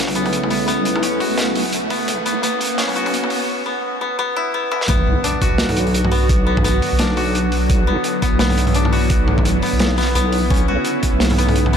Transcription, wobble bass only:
0.00 1.20 B1 medium
1.30 2.07 B1 medium
2.08 2.35 B1 loud
2.71 3.48 B1 medium
4.89 5.15 B1 medium
5.52 6.81 B1 medium
6.92 7.69 B1 medium
7.70 7.96 B1 loud
8.33 9.62 B1 medium
9.73 10.15 B1 medium
10.15 10.50 B1 loud
10.50 10.77 B1 loud
11.13 11.77 B1 medium

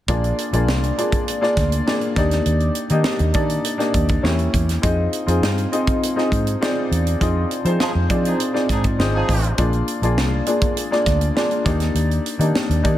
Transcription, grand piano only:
0.08 0.37 A#3 medium
0.08 0.37 D4 medium
0.08 0.37 F4 medium
0.08 0.37 G#4 medium
0.08 0.37 D5 medium
0.53 0.81 A#3 medium
0.53 0.82 D4 medium
0.53 0.82 F4 medium
0.53 0.82 G#4 medium
0.53 0.82 D5 medium
0.97 1.26 A#3 medium
0.97 1.26 D4 medium
0.97 1.26 F4 medium
0.97 1.27 G#4 medium
0.97 1.27 D5 medium
1.41 1.70 A#3 medium
1.41 1.70 D4 medium
1.41 1.71 F4 medium
1.41 1.70 G#4 medium
1.41 1.71 D5 medium
1.86 2.15 A#3 medium
1.86 2.15 D4 medium
1.86 2.16 F4 medium
1.86 2.17 G#4 medium
1.86 2.16 D5 medium
2.17 2.76 A#3 medium
2.17 2.76 D4 medium
2.17 2.76 D#4 medium
2.17 2.76 G4 medium
2.17 2.76 D5 loud
2.90 3.19 A#3 medium
2.90 3.19 D4 medium
2.90 3.19 D#4 medium
2.90 3.19 G4 medium
2.90 3.20 D#5 medium
3.34 3.63 A#3 medium
3.34 3.63 D4 medium
3.34 3.63 D#4 medium
3.34 3.63 G4 medium
3.34 3.63 D5 medium
3.78 4.07 A#3 medium
3.78 4.07 D4 medium
3.78 4.08 D#4 medium
3.78 4.08 G4 medium
3.78 4.08 D5 medium
4.22 4.61 A#3 medium
4.22 4.62 C#4 medium
4.22 4.62 E4 medium
4.22 4.62 G4 medium
4.22 4.62 C#5 medium
4.82 5.11 C4 medium
4.82 5.11 D#4 medium
4.82 5.11 F4 medium
4.82 5.12 G#4 medium
4.82 5.12 D#5 medium
5.26 5.56 C4 medium
5.26 5.56 D#4 medium
5.26 5.56 F4 medium
5.26 5.56 G#4 medium
5.26 5.57 D#5 medium
5.72 6.01 C4 medium
5.72 6.01 D#4 medium
5.72 6.01 F4 medium
5.72 6.01 G#4 medium
5.72 6.01 D#5 medium
6.16 6.45 C4 medium
6.16 6.45 D#4 medium
6.16 6.45 F4 medium
6.16 6.45 G#4 medium
6.16 6.46 D#5 medium
6.61 7.00 C4 medium
6.61 7.00 D#4 medium
6.61 7.00 F4 medium
6.61 7.00 G#4 medium
6.61 7.00 D5 medium
7.20 7.49 C4 medium
7.20 7.49 D#4 medium
7.20 7.50 F4 medium
7.20 7.50 G#4 medium
7.20 7.50 D#5 medium
7.65 7.94 C4 medium
7.65 7.94 D#4 medium
7.65 7.94 F4 medium
7.65 7.94 G#4 medium
7.65 7.94 C5 medium
8.09 8.38 C4 medium
8.09 8.38 D#4 medium
8.09 8.39 F4 medium
8.09 8.39 G#4 medium
8.09 8.39 D5 medium
8.53 8.83 C4 medium
8.53 8.83 D#4 medium
8.53 8.83 F4 medium
8.53 8.83 G#4 medium
8.53 8.83 D5 medium
8.99 9.37 C4 medium
8.99 9.37 D#4 medium
8.99 9.37 F4 medium
8.99 9.38 G#4 medium
8.99 9.38 D#5 medium
9.58 9.87 A#3 medium
9.58 9.87 D4 medium
9.58 9.87 F4 medium
9.58 9.87 G#4 medium
9.58 9.87 D5 medium
10.02 10.31 A#3 medium
10.02 10.31 D4 medium
10.02 10.32 F4 medium
10.02 10.32 G#4 medium
10.02 10.32 D5 medium
10.46 10.76 A#3 medium
10.46 10.76 D4 medium
10.46 10.76 F4 medium
10.46 10.76 G#4 medium
10.46 10.76 D5 medium
10.91 11.20 A#3 medium
10.91 11.21 D4 medium
10.91 11.21 F4 medium
10.91 11.21 G#4 medium
10.91 11.21 D5 medium
11.35 11.63 A#3 medium
11.35 11.64 D4 medium
11.35 11.66 F4 medium
11.35 11.66 G#4 medium
11.35 11.64 D5 medium
11.64 12.25 A#3 medium
11.64 12.25 D4 medium
11.64 12.25 D#4 medium
11.64 12.25 G4 medium
11.64 12.25 D5 medium
12.39 12.68 A#3 medium
12.39 12.69 D4 medium
12.39 12.69 D#4 medium
12.39 12.69 G4 medium
12.39 12.69 D5 medium
12.83 12.97 A#3 medium
12.83 12.97 D4 medium
12.83 12.97 D#4 medium
12.83 12.97 G4 medium
12.83 12.97 D5 medium

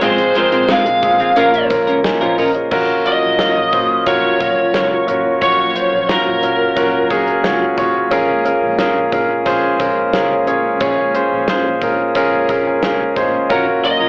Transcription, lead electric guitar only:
0.04 0.36 C5 medium
0.38 0.68 C5 medium
0.72 1.68 F5 medium
3.07 4.03 D#5 loud
4.07 5.41 C#5 medium
5.42 6.11 C#5 medium
6.09 7.40 A#4 medium
13.85 14.09 D#5 medium

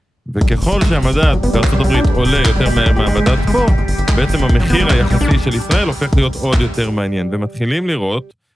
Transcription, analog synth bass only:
0.52 0.59 G1 medium
0.62 0.69 G1 loud
0.72 0.79 G1 loud
0.92 0.99 G1 medium
1.02 1.10 G1 loud
1.13 1.20 G1 medium
1.33 1.40 G1 medium
1.43 1.50 G1 loud
1.53 1.61 G1 medium
1.74 1.81 B1 medium
1.84 1.91 B1 loud
1.94 2.01 B1 medium
2.15 2.22 D1 medium
2.25 2.32 D1 loud
2.35 2.42 D1 loud
2.56 2.63 G1 medium
2.66 2.73 G1 medium
2.76 2.83 G1 medium
2.96 3.03 G1 medium
3.07 3.14 G1 loud
3.17 3.24 G1 medium
3.37 3.44 G1 medium
3.47 3.54 G1 loud
3.58 3.65 G1 medium
3.78 3.85 G1 medium
3.88 3.95 G1 loud
3.98 4.06 G1 loud
4.19 4.26 G1 medium
4.29 4.36 G1 medium
4.39 4.46 G1 medium
4.60 4.67 G1 medium
4.70 4.77 G1 loud
4.80 4.87 G1 medium
5.00 5.08 B1 medium
5.11 5.18 B1 loud
5.21 5.28 B1 loud

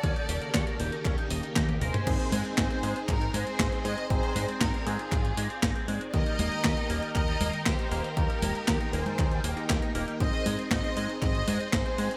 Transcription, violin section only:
0.00 1.52 A4 medium
0.00 1.52 D5 loud
1.81 2.54 G#4 medium
1.81 2.54 C5 loud
2.58 3.05 G#4 medium
2.58 3.05 C5 loud
3.09 3.34 D#4 medium
3.09 3.34 A#4 loud
3.34 3.85 G#4 medium
3.34 3.84 C5 loud
3.85 4.09 C5 medium
3.85 4.10 D#5 loud
4.10 4.58 G#4 medium
4.10 4.57 C5 loud
4.61 4.87 D#4 medium
4.61 4.87 A#4 loud
4.86 5.89 F4 medium
4.86 5.88 G#4 loud
6.14 7.12 A#4 loud
6.14 7.11 D#5 loud
7.15 7.63 A#4 medium
7.15 7.62 D#5 loud
7.66 8.16 G4 medium
7.66 8.17 C5 loud
8.17 8.94 G4 medium
8.17 8.93 A#4 loud
8.93 9.70 G#4 medium
8.93 9.70 C5 loud
10.20 10.68 C5 loud
10.20 10.68 D#5 loud
10.71 11.19 C5 medium
10.71 11.19 D#5 loud
11.22 11.70 C5 medium
11.22 11.70 D#5 loud
11.73 12.17 G#4 medium
11.73 12.17 C5 loud

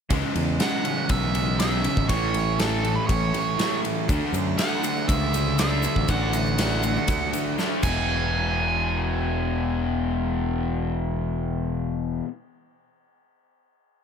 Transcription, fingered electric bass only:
0.10 0.21 C#2 medium
0.36 0.57 E2 medium
1.10 1.87 B1 loud
1.97 2.08 G#1 medium
2.09 2.97 A1 medium
3.09 3.31 A1 loud
4.09 4.20 D2 medium
4.33 4.55 F#2 medium
5.09 5.86 C#2 loud
5.96 6.07 A1 medium
6.09 6.97 A1 medium
7.08 7.30 D2 loud
7.83 12.21 E1 medium

